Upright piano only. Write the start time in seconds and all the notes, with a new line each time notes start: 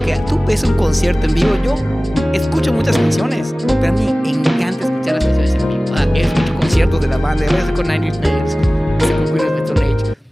1.41 C4
2.17 C#4
2.93 A#3
3.63 B3
3.69 C4
4.07 C4
4.45 A#3
4.83 C4
5.08 D#4
7.49 F4
8.25 G#4
9.01 A#4
9.39 C5
9.77 A#4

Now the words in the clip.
que... Tú ves un concierto en vivo. Yo escucho muchas canciones, pero a mí encanta escuchar las canciones en vivo. Ah, escucho conciertos de la banda. A ver, estoy con Nine Inch Nails, estoy con Queen of the Stone Age.